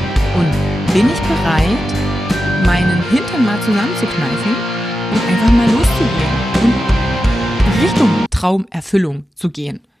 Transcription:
Already playing: overdriven electric guitar C3 G3 C4, lead electric guitar G4
0.15 picked electric bass G1, overdriven electric guitar G2 D3 G3, kick, closed hi-hat
0.51 picked electric bass G1, closed hi-hat
0.86 picked electric bass A#1, overdriven electric guitar G2 D3 G3, lead electric guitar A#4, snare, closed hi-hat
1.22 picked electric bass G1, overdriven electric guitar G2 D3 G3, closed hi-hat
1.57 picked electric bass G1, overdriven electric guitar G2 D3 G3, lead electric guitar D5, kick, closed hi-hat
1.93 picked electric bass G1, closed hi-hat
2.28 picked electric bass G1, overdriven electric guitar G2 D3 G3, lead electric guitar G5, snare, closed hi-hat
2.64 picked electric bass A1, overdriven electric guitar G2 D3 G3, kick, closed hi-hat
3.00 overdriven electric guitar A#2 F3 A#3, lead electric guitar F5
3.72 overdriven electric guitar A#2 F3 A#3
4.06 overdriven electric guitar A#2 F3 A#3
4.41 overdriven electric guitar A#2 F3 A#3
5.12 overdriven electric guitar A#2 F3 A#3, lead electric guitar A#4, snare
5.47 overdriven electric guitar A#2 F3 A#3, kick
5.67 snare
5.82 picked electric bass C2, overdriven electric guitar C3 G3 C4, lead electric guitar C5, kick, crash
6.17 picked electric bass C2, overdriven electric guitar C3 G3 C4, lead electric guitar C5, crash
6.53 picked electric bass C2, overdriven electric guitar C3 G3 C4, snare, crash
6.88 picked electric bass C2, overdriven electric guitar C3 G3 C4, kick, crash
6.93 lead electric guitar C5
7.23 picked electric bass A#1, overdriven electric guitar A#2 F3 A#3, kick, crash
7.27 lead electric guitar C5
7.60 picked electric bass A#1, overdriven electric guitar A#2 F3 A#3, lead electric guitar A#4, kick, crash
7.79 snare
7.93 picked electric bass G#2, overdriven electric guitar A#2 F3 A#3, snare, crash

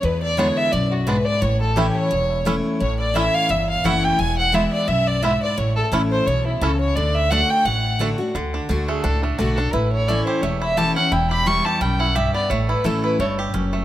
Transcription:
0.03 steel-string acoustic guitar E2, upright bass E2, fiddle B4
0.22 fiddle D5
0.37 steel-string acoustic guitar D3 G#3 B3 E4, five-string banjo G#3 B3 D4, fiddle C#5
0.57 fiddle E5
0.72 upright bass B1, steel-string acoustic guitar F#2, fiddle D5
0.91 fiddle F#4
1.06 steel-string acoustic guitar G#2, five-string banjo G#3 B3 D4, fiddle B4
1.25 fiddle D5
1.41 upright bass A1, steel-string acoustic guitar A2, fiddle C#5
1.60 fiddle A4
1.76 steel-string acoustic guitar E3 A3 C#4 E4, five-string banjo A3 C#4 E4, fiddle G4
1.95 fiddle C#5
2.11 upright bass E1, steel-string acoustic guitar E2
2.45 steel-string acoustic guitar E3 A3 C#4 E4, five-string banjo A3 C#4 E4
2.80 upright bass A1, steel-string acoustic guitar A2, fiddle C#5
2.99 fiddle D5
3.14 steel-string acoustic guitar E3 A3 C#4 E4, five-string banjo A3 C#4 E4, fiddle E5
3.34 fiddle F5
3.49 upright bass G1, steel-string acoustic guitar E2, fiddle E5
3.69 fiddle F5
3.84 upright bass F#1, steel-string acoustic guitar E3 A3 C#4 E4, five-string banjo A3 C#4 E4, fiddle F#5
4.03 fiddle G5
4.19 upright bass E1, steel-string acoustic guitar E2, fiddle G#5
4.38 fiddle F#5
4.52 steel-string acoustic guitar E3 G#3 B3 E4, five-string banjo G#3 B3 E4, fiddle E5
4.72 fiddle D5
4.87 upright bass B1, steel-string acoustic guitar F#2, fiddle E5
5.07 fiddle D5
5.22 steel-string acoustic guitar G#2, five-string banjo G#3 B3 E4, fiddle E5
5.42 fiddle D5
5.58 upright bass A1, steel-string acoustic guitar A2, fiddle C#5
5.76 fiddle A4
5.92 upright bass A1, steel-string acoustic guitar E3 A3 C#4 E4, five-string banjo A3 C#4 E4
6.11 fiddle C5
6.26 upright bass B1, steel-string acoustic guitar B2, fiddle C#5
6.46 fiddle E4
6.61 upright bass C#2, steel-string acoustic guitar C#3, five-string banjo A3 C#4 E4, fiddle A4
6.80 fiddle C#5
6.95 upright bass D2, steel-string acoustic guitar D3, fiddle D5
7.15 fiddle E5
7.30 steel-string acoustic guitar D3 A3 D4 F#4, five-string banjo A3 D4, fiddle F#5
7.50 fiddle G5
7.65 upright bass A1, steel-string acoustic guitar A2, fiddle F#5
7.99 steel-string acoustic guitar D3 A3 D4 F#4, five-string banjo A3 D4
8.18 steel-string acoustic guitar D4 F#4
8.35 upright bass D2, five-string banjo D3, steel-string acoustic guitar D3
8.54 five-string banjo D4
8.69 upright bass D2, steel-string acoustic guitar D3 A3 D4 F#4, five-string banjo D4
8.88 five-string banjo A3, fiddle G#4
9.02 upright bass C#2, steel-string acoustic guitar A2, five-string banjo D4, fiddle A4
9.22 five-string banjo A3, fiddle D4
9.38 upright bass B1, steel-string acoustic guitar D3 A3 D4 F#4, five-string banjo D4, fiddle F#4
9.56 five-string banjo D4, steel-string acoustic guitar D4 F#4, fiddle A4
9.73 upright bass A1, steel-string acoustic guitar A2, five-string banjo E4, fiddle B4
9.92 fiddle C#5
10.08 steel-string acoustic guitar E3 A3 C#4 E4, five-string banjo A3, fiddle D5
10.26 five-string banjo G4, fiddle C5
10.42 upright bass E1, steel-string acoustic guitar E2, five-string banjo A3, fiddle C#5
10.61 five-string banjo E4, fiddle E5
10.77 steel-string acoustic guitar E3 A3 C#4 E4, five-string banjo G4, fiddle A5
10.96 five-string banjo C#4, steel-string acoustic guitar C#4 E4, fiddle F#5
11.12 upright bass E1, steel-string acoustic guitar E2, five-string banjo E4, fiddle G5
11.30 five-string banjo G4, fiddle B5
11.46 steel-string acoustic guitar E3 G3 B3 E4, five-string banjo G3, fiddle C#6
11.65 five-string banjo G4, fiddle A5
11.81 upright bass B1, steel-string acoustic guitar F#2, five-string banjo G3, fiddle G5
11.99 five-string banjo E4, fiddle F#5
12.15 steel-string acoustic guitar G2, five-string banjo G4, fiddle E5
12.34 five-string banjo B3, fiddle D5
12.50 upright bass A1, steel-string acoustic guitar A2, five-string banjo A3, fiddle C#5
12.69 five-string banjo E4, fiddle B4
12.84 upright bass A1, steel-string acoustic guitar E3 A3 C#4 E4, five-string banjo A3, fiddle A4
13.04 five-string banjo E4, fiddle B4
13.19 upright bass G1, steel-string acoustic guitar G2, five-string banjo A3, fiddle C#5
13.39 five-string banjo G4
13.54 upright bass F#1, steel-string acoustic guitar F#2, five-string banjo C#4
13.73 five-string banjo A3

